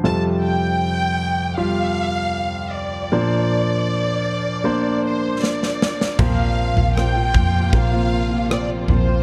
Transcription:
<<
  \new Staff \with { instrumentName = "Violin section" } { \time 4/4 \key bes \lydian \tempo 4 = 78 a''8 g''4. f''4. d''8~ | d''2~ d''8 c''8 d''4 | f''4 g''4 f''4 d''8 c''8 | }
  \new Staff \with { instrumentName = "Grand piano" } { \time 4/4 \key bes \lydian <g f' a'>2 <g f' g'>2 | <bes d' c''>2 <bes d' c''>2 | <bes f' c''>2 <bes f' c''>2 | }
  \new Staff \with { instrumentName = "Grand piano" } { \clef bass \time 4/4 \key bes \lydian <f, c>1 | <bes, f>1 | <bes, f>4. r2 r8 | }
  \new Staff \with { instrumentName = "Nylon-string guitar" } { \time 4/4 \key bes \lydian r1 | r1 | <bes, f bes c' f'>8. <bes c' f'>16 <bes, f bes c' f'>16 <bes c' f'>16 <f bes c' f'>8. <bes c' f'>8 <bes c' f'>16 <bes, f bes c' f'>8 <f bes c' f'>16 <bes c' f'>16 | }
  \new Staff \with { instrumentName = "String section" } { \clef bass \time 4/4 \key bes \lydian r1 | r1 | <c f bes f'>1 | }
  \new Staff \with { instrumentName = "Fingered electric bass" } { \clef bass \time 4/4 \key bes \lydian r1 | r1 | bes,,8. bes,,8. f,8 bes,,4. bes,,8 | }
  \new DrumStaff \with { instrumentName = "Drums" } \drummode { \time 4/4 r4 r4 r4 r4 | r4 r4 r4 sn16 sn16 sn16 sn16 | <cymc bd tomfh>8. tomfh16 ss8 <bd tomfh>8 bd4 ss8 tomfh8 | }
>>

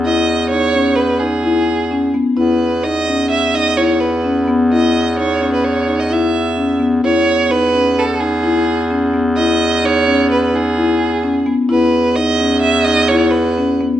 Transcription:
<<
  \new Staff \with { instrumentName = "Violin" } { \time 5/4 \key cis \minor \tempo 4 = 129 dis''4 cis''4 b'8 gis'2 r8 | b'4 dis''4 e''8 dis''8 cis''8 b'4 r8 | dis''4 cis''8. b'16 cis''8. dis''16 e''4. r8 | cis''4 b'4 a'8 gis'2 r8 |
dis''4 cis''4 b'8 gis'2 r8 | b'4 dis''4 e''8 dis''8 cis''8 b'4 r8 | }
  \new Staff \with { instrumentName = "Marimba" } { \time 5/4 \key cis \minor e'4 dis'8 cis'4 dis'8 e'4 cis'8 b8 | e'4 dis'8 cis'4 dis'8 e'4 cis'8 b8 | e'4 dis'8 cis'4 dis'8 e'4 cis'8 b8 | e'4 dis'8 cis'4 dis'8 e'4 cis'8 b8 |
e'4 dis'8 cis'4 dis'8 e'4 cis'8 b8 | e'4 dis'8 cis'4 dis'8 e'4 cis'8 b8 | }
  \new Staff \with { instrumentName = "Bass clarinet" } { \clef bass \time 5/4 \key cis \minor e,1~ e,4 | e,1~ e,4~ | e,1~ e,4 | e,1~ e,4~ |
e,1~ e,4 | e,1~ e,4 | }
>>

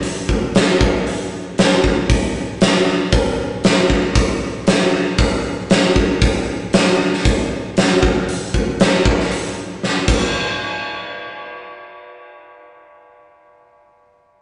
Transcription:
\new DrumStaff \with { instrumentName = "Drums" } \drummode { \time 4/4 \tempo 4 = 116 hho8 bd8 <hho sn>8 bd8 hho4 <hho sn>8 bd8 | <hho bd>4 <hho sn>4 <hho bd>4 <hho sn>8 bd8 | <hho bd>4 <hho sn>4 <hho bd>4 <hho sn>8 bd8 | <hho bd>4 <hho sn>8. sn16 <hho bd>4 <hho sn>8 bd8 |
hho8 bd8 <hho sn>8 bd16 sn16 hho4 sn8 <cymc bd>8 | r4 r4 r4 r4 | r4 r4 r4 r4 | }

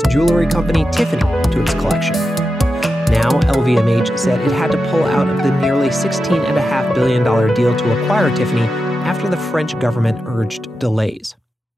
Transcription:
<<
  \new Staff \with { instrumentName = "Grand piano" } { \time 4/4 \key b \dorian \tempo 4 = 129 e''8 d''4 cis''8 d''8. b'4~ b'16 | e''8 d''4 cis''8 d''8. cis''16 b'8 gis'8 | cis''8 b'4 a'8 cis''8. a'4~ a'16 | e''8 d''4 cis''8 d''8. cis''16 b'8 a'8 |
b'2. r4 | r1 | }
  \new Staff \with { instrumentName = "Analog synth pad" } { \time 4/4 \key b \dorian << { gis'1~ | gis'1 | fis'1 | e'1 |
<d fis b fis'>1~ | <d fis b fis'>1 | } \\ { <e gis b>1~ | <e gis b>1 | <cis fis a>1~ | <cis fis a>1 |
r1 | r1 | } >> }
  \new Staff \with { instrumentName = "Synth pluck" } { \clef bass \time 4/4 \key b \dorian e8 gis8 e8 b8 e4 e8 e''8 | e8 gis8 e8 b8 e4 e8 e''8 | fis8 a8 fis8 cis'8 fis4 fis8 fis''8~ | fis''2 r2 |
r1 | r1 | }
  \new Staff \with { instrumentName = "808-style bass" } { \clef bass \time 4/4 \key b \dorian e,,4. e,8 r8 e,8 e,,8 e,,8 | r1 | r1 | r1 |
r1 | r1 | }
  \new DrumStaff \with { instrumentName = "Drums" } \drummode { \time 4/4 <hh bd>8 hh8 hh8 bd8 <hc hh>8 bd8 <hh bd>8 <hc hh>8 | hh8 hho8 hh8 <hh bd>8 \tuplet 3/2 { <hc hh>16 r16 r16 <hh bd>16 hh16 hh16 } hh16 bd16 hh8 | r4 r4 r4 r4 | r4 r4 r4 r4 |
r4 r4 r4 r4 | r4 r4 r4 r4 | }
>>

